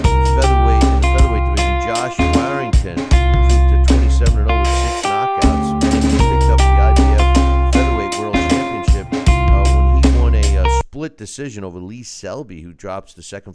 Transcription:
0.04 upright bass C2, clean electric guitar A#4, kick, closed hi-hat
0.25 closed hi-hat
0.42 clean electric guitar G4, closed hi-hat
0.81 snare, closed hi-hat
1.02 clean electric guitar F4, closed hi-hat
1.18 kick, closed hi-hat
1.57 clean electric guitar F4, closed hi-hat
1.95 closed hi-hat
2.18 upright bass D#2, clean electric guitar F4, snare
2.33 snare, closed hi-hat
2.73 kick, closed hi-hat
2.96 snare
3.11 upright bass C2, clean electric guitar F4, kick, closed hi-hat
3.34 kick
3.50 closed hi-hat
3.88 snare, closed hi-hat
4.26 kick, closed hi-hat
4.49 clean electric guitar F4
4.65 open hi-hat
5.03 clean electric guitar G4, closed hi-hat
5.42 upright bass D2, snare, closed hi-hat
5.81 snare, closed hi-hat
5.91 snare, closed hi-hat
6.01 snare, closed hi-hat
6.09 snare, closed hi-hat
6.19 upright bass C2, clean electric guitar A#4, kick, closed hi-hat
6.41 closed hi-hat
6.58 clean electric guitar G4, closed hi-hat
6.96 snare, closed hi-hat
7.18 clean electric guitar F4, closed hi-hat
7.35 snare, closed hi-hat
7.73 clean electric guitar F4, snare, closed hi-hat
8.12 closed hi-hat
8.33 upright bass D#2, clean electric guitar F4, snare
8.50 snare, closed hi-hat
8.88 kick, closed hi-hat
9.12 snare
9.27 upright bass C2, clean electric guitar F4, kick, closed hi-hat
9.48 kick
9.65 closed hi-hat
10.03 snare, closed hi-hat
10.43 closed hi-hat
10.65 clean electric guitar A#4

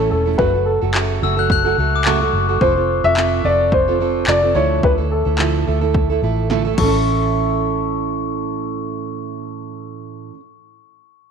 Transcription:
0.00 steel-string acoustic guitar A3 C#4 E4 A4
0.10 fingered electric bass E1, upright piano A4
0.26 steel-string acoustic guitar A3 C#4 E4 A4
0.38 fingered electric bass F#1, steel-string acoustic guitar F#2 C#3 F#3 A3 F#4 A4, upright piano B4, kick
0.54 steel-string acoustic guitar F#3 A3 F#4 A4
0.66 upright piano A4
0.81 fingered electric bass F#1, steel-string acoustic guitar F#3 A3 F#4 A4
0.94 steel-string acoustic guitar F#2 C#3 F#3 A3 F#4 A4, clap
1.22 fingered electric bass F#1, steel-string acoustic guitar F#3 A3 F#4 A4, glockenspiel E6
1.37 steel-string acoustic guitar F#3 A3 F#4 A4, glockenspiel F#6
1.50 glockenspiel F#6, kick
1.65 steel-string acoustic guitar F#3 A3 F#4 A4
1.78 fingered electric bass C#2, steel-string acoustic guitar F#3 A3 F#4 A4
1.96 glockenspiel D6
2.05 steel-string acoustic guitar F#2 C#3 F#3 A3 F#4 A4, glockenspiel C#6, clap
2.21 steel-string acoustic guitar F#3 A3 F#4 A4
2.33 fingered electric bass F#1
2.49 steel-string acoustic guitar F#3 A3 F#4 A4
2.61 fingered electric bass F1, steel-string acoustic guitar F3 C4 F4 A4, upright piano C5, kick
2.76 steel-string acoustic guitar C4 F4 A4
3.04 fingered electric bass F1, steel-string acoustic guitar C4 F4 A4, upright piano E5
3.16 steel-string acoustic guitar F3 C4 F4 A4, clap
3.44 fingered electric bass F1, steel-string acoustic guitar F3 C4 F4 A4, upright piano D5
3.72 upright piano C5, kick
3.88 steel-string acoustic guitar C4 F4 A4
4.00 steel-string acoustic guitar F3 C4 F4 A4
4.27 fingered electric bass F1, steel-string acoustic guitar F3 C4 F4 A4, upright piano D5, clap
4.43 steel-string acoustic guitar C4 F4 A4
4.54 fingered electric bass D2, steel-string acoustic guitar D3 F3 A3 E4 A4, upright piano C#5
4.83 fingered electric bass D2, upright piano B4, kick
4.98 steel-string acoustic guitar A3 E4 A4
5.11 upright piano A4
5.25 fingered electric bass D2, steel-string acoustic guitar A3 E4 A4
5.38 steel-string acoustic guitar D3 F3 A3 E4 A4, clap
5.66 fingered electric bass D2, steel-string acoustic guitar F3 A3 E4 A4
5.81 steel-string acoustic guitar A3 E4 A4
5.94 kick
6.10 steel-string acoustic guitar A3 E4 A4
6.22 fingered electric bass A1, steel-string acoustic guitar F3 A3 E4 A4
6.50 steel-string acoustic guitar D3 F3 A3 E4 A4, snare
6.65 steel-string acoustic guitar A3 E4 A4
6.74 steel-string acoustic guitar A2
6.78 fingered electric bass A1, steel-string acoustic guitar E3 A3, upright piano A4, glockenspiel C#6, kick, crash
6.84 steel-string acoustic guitar C#4 E4
6.89 steel-string acoustic guitar A4

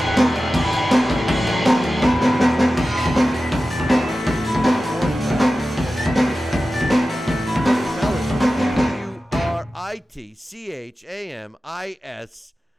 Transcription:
Already playing: picked electric bass E1, overdriven electric guitar E2 B2 E3, lead electric guitar B3 B4
0.15 picked electric bass E1, lead electric guitar A3 A4, snare, crash
0.34 picked electric bass E1, crash
0.54 picked electric bass E1, lead electric guitar G3 G4, kick, crash
0.64 lead electric guitar E3 E4
0.72 picked electric bass G1, crash
0.91 picked electric bass B1, lead electric guitar G3 G4, snare, crash
1.08 picked electric bass A1, overdriven electric guitar A2 E3 A3, kick, crash
1.28 picked electric bass A1, lead electric guitar F#3 F#4, kick, crash
1.46 picked electric bass A1, crash
1.65 picked electric bass A1, snare, crash
1.83 picked electric bass D#2, crash
2.01 picked electric bass E1, overdriven electric guitar E2 B2 E3, lead electric guitar E3 E4, kick, snare
2.20 picked electric bass G1, snare
2.39 picked electric bass E1, snare
2.57 picked electric bass E1, snare
2.77 picked electric bass E1, overdriven electric guitar E2 B2 E3, kick, crash
2.94 picked electric bass E1, lead electric guitar E5, open hi-hat
3.06 kick
3.13 picked electric bass D2, snare, open hi-hat
3.32 picked electric bass E1, overdriven electric guitar E2 B2 E3, open hi-hat
3.52 picked electric bass E1, kick, open hi-hat
3.69 picked electric bass E1, lead electric guitar D5, open hi-hat
3.80 kick
3.88 picked electric bass D2, overdriven electric guitar E2 B2 E3, lead electric guitar E5, snare, open hi-hat
4.07 picked electric bass A1, overdriven electric guitar A2 E3 A3, lead electric guitar A4, open hi-hat
4.26 picked electric bass A1, lead electric guitar A4, kick, open hi-hat
4.44 picked electric bass A1, lead electric guitar E4, open hi-hat
4.55 kick
4.63 picked electric bass G2, overdriven electric guitar A2 E3 A3, snare, open hi-hat
4.83 picked electric bass A1, open hi-hat
5.00 picked electric bass D2, overdriven electric guitar D3 A3 D4, kick, open hi-hat
5.19 picked electric bass D2, open hi-hat
5.30 kick
5.38 picked electric bass C2, snare, open hi-hat
5.57 picked electric bass D2, overdriven electric guitar D3 A3 D4, open hi-hat
5.76 picked electric bass E1, overdriven electric guitar E2 B2 E3, kick, open hi-hat
5.95 picked electric bass E1, lead electric guitar E5, open hi-hat
6.06 kick
6.13 picked electric bass D2, snare, open hi-hat
6.32 picked electric bass E1, overdriven electric guitar E2 B2 E3, open hi-hat
6.53 picked electric bass E1, kick, open hi-hat
6.71 picked electric bass E1, lead electric guitar D5, open hi-hat
6.81 kick
6.89 picked electric bass B1, overdriven electric guitar E2 B2 E3, lead electric guitar E5, snare, open hi-hat
7.08 picked electric bass A1, overdriven electric guitar A2 E3 A3, lead electric guitar A4, open hi-hat
7.27 picked electric bass A1, lead electric guitar A4, kick, open hi-hat
7.46 picked electric bass A1, lead electric guitar E4, open hi-hat
7.56 kick
7.64 picked electric bass G2, overdriven electric guitar A2 E3 A3, snare, open hi-hat
7.82 picked electric bass A1, open hi-hat
8.01 picked electric bass D2, overdriven electric guitar D3 A3 D4, kick, open hi-hat
8.19 picked electric bass D2, open hi-hat
8.30 kick
8.38 picked electric bass C2, snare, open hi-hat
8.56 picked electric bass F#2, overdriven electric guitar D3 A3 D4, snare
8.76 picked electric bass E1, overdriven electric guitar E2 B2 E3, kick, snare
9.32 picked electric bass E1, overdriven electric guitar E2 B2 E3, kick, crash

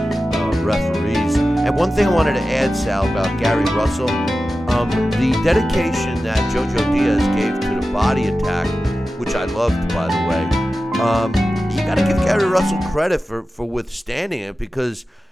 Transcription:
Already playing: fingered electric bass A1, nylon-string guitar A3 C#4 G#4 B4, oud B3, grand piano E5
0.11 cross-stick, snare
0.31 nylon-string guitar C#4 G#4 B4, oud E4, kick, snare
0.52 fingered electric bass E2, nylon-string guitar E3, kick, cross-stick, snare
0.73 oud C#4, snare
0.93 nylon-string guitar C#4 G#4 B4, snare
1.14 oud D4, kick, snare
1.35 fingered electric bass B1, nylon-string guitar B3 D4 A4 C#5, kick, cross-stick, snare
1.56 grand piano F#5, snare
1.77 snare
1.98 nylon-string guitar G#3 D4 G4, kick, cross-stick, snare
2.18 fingered electric bass A#1, nylon-string guitar A#2, grand piano A#5, kick, snare
2.40 snare
2.60 nylon-string guitar G#3 D4 G4, cross-stick, snare
2.81 kick, snare
3.02 fingered electric bass A1, nylon-string guitar A3 C4 G4 B4, kick, snare
3.23 oud B3, snare
3.44 nylon-string guitar C4 G4 B4, oud D4, cross-stick, snare
3.64 oud E4, grand piano D6, kick, snare
3.85 fingered electric bass E2, nylon-string guitar E3, kick, cross-stick, snare
4.06 nylon-string guitar C4 G4 B4, oud D4, snare
4.27 oud C4, snare
4.48 kick, snare
4.69 fingered electric bass A1, nylon-string guitar A3, oud B3, kick, cross-stick, snare
4.88 oud A3, nylon-string guitar C4 G4 B4, snare
5.10 oud B3, snare
5.31 oud E4, kick, cross-stick, snare
5.52 fingered electric bass E2, nylon-string guitar E3 C4 G4 B4, grand piano A5, kick, snare
5.73 oud C4, snare
5.94 nylon-string guitar C4 G4 B4, cross-stick, snare
6.14 kick, snare
6.35 fingered electric bass C2, nylon-string guitar C3 B3 E4 G4, oud E4, kick, snare, crash
6.56 grand piano G5, snare
6.77 oud D4, cross-stick, snare
6.98 nylon-string guitar B3 E4 G4, kick, snare
7.18 fingered electric bass G2, nylon-string guitar G3, oud C4, grand piano B5, kick, cross-stick, snare
7.40 nylon-string guitar B3 E4 G4, snare
7.61 oud B3, snare
7.81 nylon-string guitar F4 A4, kick, snare
8.01 fingered electric bass G1, nylon-string guitar G3, oud A3, kick, cross-stick, snare
8.22 snare
8.43 grand piano C6, snare
8.64 nylon-string guitar A#3 E4 G#4, kick, cross-stick, snare
8.84 fingered electric bass C2, nylon-string guitar C3, kick, snare
9.06 snare
9.26 nylon-string guitar A#3 E4 G#4, cross-stick, snare
9.47 kick, snare
9.68 fingered electric bass F2, nylon-string guitar F3 A3 C4 E4, kick, snare
9.89 oud B3, snare
10.09 oud C4, grand piano A5, cross-stick, snare
10.29 nylon-string guitar A3 C4 E4, kick, snare
10.51 fingered electric bass C2, nylon-string guitar C3, oud E4, kick, cross-stick, snare
10.72 snare
10.92 nylon-string guitar A3 C4, oud F4, grand piano C6, snare
11.13 kick, snare
11.34 fingered electric bass A1, nylon-string guitar A2 G3 C#4 F#4, oud F#4, kick, cross-stick, snare
11.55 snare
11.76 oud D#4, snare
11.96 nylon-string guitar G3 C#4 F#4, oud C#4, kick, cross-stick, snare
12.17 fingered electric bass E2, nylon-string guitar E3, grand piano C#6, kick, snare
12.38 oud B3, snare
12.59 nylon-string guitar G3 C#4 F#4, grand piano A5, cross-stick, snare
12.80 kick, snare

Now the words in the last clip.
uh, referees. And one thing I wanted to add, Sal, about Gary Russell, um, the dedication that JoJo Diaz gave to the body attack, which I loved, by the way. Um, you got to give Gary Russell credit for for withstanding it because.